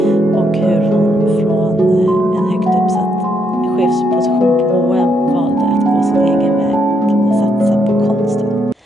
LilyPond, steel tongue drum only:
<<
  \new Staff \with { instrumentName = "Steel tongue drum" } { \time 6/8 \key gis \phrygian \tempo 4. = 69 << { e'16 r16 e''8 cis''4 a'8 e''8~ | e''8 bis''8 b''4 gis''8 bis''8~ | bis''8 gis''8 e''4 cis''8 gis''8~ | gis''8 a''8 fis''4 dis''8 a''8~ |
a''8 e''8 cis''4 a'4 | } \\ { gis4 r8 gis'4 r8 | fis'4 r8 fis''4 r8 | b4 r8 b'4 r8 | r4. cis''4 r8 |
r4. gis'4 r8 | } >> }
  \new Staff \with { instrumentName = "Steel tongue drum" } { \clef bass \time 6/8 \key gis \phrygian r4 gis16 r16 gis8 r4 | fis4 fis16 r16 fis8 r4 | r4 b16 r16 b8 r4 | cis'4 cis'16 r16 cis'8 r4 |
gis4 gis16 r16 gis8 r4 | }
>>